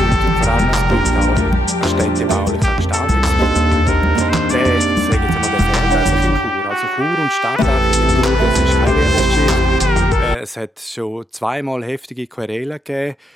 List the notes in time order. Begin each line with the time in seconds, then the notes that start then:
Already playing: G1 A#2 F3 G3 G4 A4 A5
0.12 kick, shaker
0.27 low conga
0.43 A#4, mid tom, shaker
0.59 F1, high conga, shaker
0.74 clap, shaker
0.89 A#3 D4 F4 G4 C5, mid tom
1.05 A#1, shaker
1.21 shaker
1.35 A3 D4 F4 G4 A#4, kick, mid tom, shaker
1.52 high conga
1.68 shaker
1.82 A3 D4 F4 G4 C5, clap, mid tom, shaker
1.99 high conga, shaker
2.16 shaker
2.29 A3 D4 F4 G4 A#4, mid tom, shaker
2.47 high conga, shaker
2.62 C4 G4, kick, shaker
2.78 mid tom
2.93 A4, shaker
3.09 C2, high conga, shaker
3.24 clap, mid tom, shaker
3.39 A#3 D4 D#4 G4 C5
3.56 D#2, high conga, shaker
3.71 mid tom, shaker
3.85 A#3 D4 D#4 G4 A#4 C5, kick, shaker
4.03 high conga
4.15 A#3 D4 D#4, mid tom, shaker
4.19 G4 C5
4.30 C5, low conga
4.34 clap, shaker
4.49 D5, high conga, shaker
4.65 mid tom, shaker
4.81 shaker
4.97 high conga, shaker
5.12 G3 E4 G4 F#5, kick, mid tom, shaker
5.29 low conga
5.43 shaker
5.59 E1, mid tom, high conga, shaker
5.75 clap, shaker
5.89 G3 D4 E4 C#5 F#5, shaker
6.05 G1, mid tom, high conga, shaker
6.22 shaker
6.70 F#4
7.01 G4
7.56 A3 C4 B4
7.61 A1 C3 E4 G4 A4 B4, kick, mid tom, shaker
7.93 closed hi-hat, shaker
8.09 mid tom, shaker
8.24 B4, clap, shaker
8.39 A3 C4 E4 G4 B4
8.55 C2, closed hi-hat, mid tom, shaker
8.71 shaker
8.85 A3 C4 E4 G4 B4 C5, kick, shaker
9.03 mid tom
9.16 A1 A3 C4 E4 G4 C5, closed hi-hat, shaker
9.34 shaker
9.49 G4, clap, mid tom, shaker
9.80 G1 A#2 F3 A#4, closed hi-hat, shaker
9.96 mid tom, shaker
10.12 A4 A#4, kick, shaker